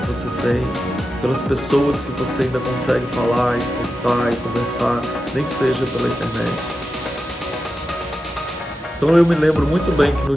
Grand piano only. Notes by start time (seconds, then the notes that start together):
0.03 D#6
0.27 D#6
0.63 C#6
0.98 F#6
1.34 D#6
1.70 C#6
1.94 D#6
2.17 D#6
2.53 C#6
2.89 D#6
3.13 D#6
3.48 C#6
3.84 D#6
4.08 D#6
4.44 C#6
4.79 D#6
5.03 D#6
5.39 C#6
5.75 D#6
5.98 D#6
6.22 D#6
6.46 D#6
6.70 D#6
6.94 D#6
7.18 D#6
7.41 D#6
7.65 D#6
7.89 D#6
8.13 D#6
8.37 D#6
9.56 D#6
9.79 D#6
10.15 C#6